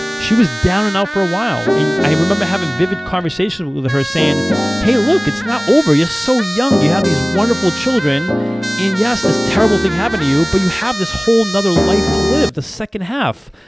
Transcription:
Already playing: grand piano C3 D#3 A#3 G4 D5, muted trumpet D4
0.41 muted trumpet D#4
1.04 muted trumpet D#4
1.65 grand piano C3 A#3 D4 D#4 G4, muted trumpet G4
1.97 grand piano F#2 A#3 C#4 E4 G#4, muted trumpet F#4
3.89 muted trumpet C#5
4.18 grand piano F#2 A#3 C#4 E4 A#4
4.50 grand piano G#2 A#3 C4 D4 D#4 F#4, muted trumpet A#4
4.58 grand piano G5
4.83 muted trumpet G#4
5.41 muted trumpet C5
5.46 muted trumpet A#4
6.09 muted trumpet A#4
6.41 muted trumpet D#5
6.71 grand piano G#2 A#3 C4 D4 D#4 G4
7.01 grand piano F2 G#3 C4 D#4 G4, muted trumpet C5
7.36 muted trumpet A#4
7.99 muted trumpet C5
8.28 grand piano A#2 G#3 C4 D4 F4
8.63 muted trumpet C5
8.94 muted trumpet A#4
9.23 grand piano A#2 G#3 C4 D4 G4
9.54 grand piano D#2 G3 A#3 D4 F4, muted trumpet G4
9.89 muted trumpet F4
10.08 muted trumpet G4
10.20 muted trumpet A#4
10.83 muted trumpet D#5
11.76 grand piano D#2 G3 A#3 D4 G4
12.07 grand piano D#2 D3 G3 A#3 G4

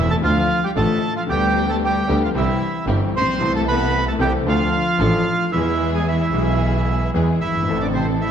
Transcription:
Already playing: double bass E1, grand piano E1 E2 C3 E3 A3 E4, string section A3 C4 E4, bandoneon E5
0.10 bandoneon A4 A5
0.14 cello A3
0.22 grand piano D2 D3 F3 A3 F4, double bass D2, string section A3 D4 F4, bandoneon F4 F5
0.26 cello F3
0.64 cello G3, bandoneon G4 G5
0.75 double bass A1, grand piano A1 A2 D3 F3 A3 F4, string section A3 D4 F4, bandoneon A4 A5
0.80 cello A3
1.16 cello F3, bandoneon F4 F5
1.27 double bass D2, grand piano D2 D3 G3 B3, string section B3 D4 G4, bandoneon G4
1.31 cello G3, grand piano G4, bandoneon G5
1.69 cello A3, bandoneon A4 A5
1.84 cello G3, bandoneon G4 G5
2.07 double bass D2, grand piano D2 D3 G3 B3 G4, string section B3 D4 G4
2.24 cello F3, bandoneon F4 F5
2.34 double bass C2, grand piano C2 C3 E3 G3 C4 G4, cello E3, string section C4 E4 G4, bandoneon E4 E5
2.86 double bass G1, grand piano G1 G2 E3 G3 C4 G4, string section C4 E4 G4
3.14 double bass A#1, cello C4, bandoneon C5
3.18 grand piano A1, bandoneon C6
3.27 grand piano A#1
3.33 grand piano B1
3.38 double bass C2, grand piano C2 C3 E3 A3 E4, string section A3 E4 A4
3.42 grand piano A4
3.56 cello A3, bandoneon A4 A5
3.68 cello B3, bandoneon B4 B5
4.07 cello A3, bandoneon A4 A5
4.18 double bass C2, grand piano C2 C3 E3 A3 C4 A4, string section C4 E4 A4, bandoneon G4 G5
4.23 cello G3
4.44 double bass D2, grand piano D2 D3 F3 A3 D4 A4, string section D4 F4 A4
4.49 cello F3, bandoneon F4 F5
4.99 double bass A1, grand piano A1 A2 F3 A3 D4 A4, string section D4 F4 A4
5.52 double bass E2, grand piano E2 E3 G#3 B3, cello E3, string section B3 E4 G#4, bandoneon E4 E5
5.56 grand piano G#4
5.94 cello G#3, bandoneon G#4 G#5
6.07 cello E3, bandoneon E4 E5
6.31 double bass B1, grand piano B1 B2 E3 G#3 B3 G#4, string section B3 E4 G#4
7.13 double bass E2, grand piano E2 E3 G#3 B3 G#4, string section B3 E4 G#4
7.40 double bass G1, cello E3, bandoneon E4 E5
7.48 grand piano F#1
7.55 grand piano G1
7.62 grand piano G#1
7.67 double bass A1, grand piano A1 A2 E3 A3 C4, string section C4 E4 A4
7.71 grand piano A4
7.81 cello D3, bandoneon D4 D5
7.93 cello C3, bandoneon C4 C5
8.20 cello E3, bandoneon E4 E5

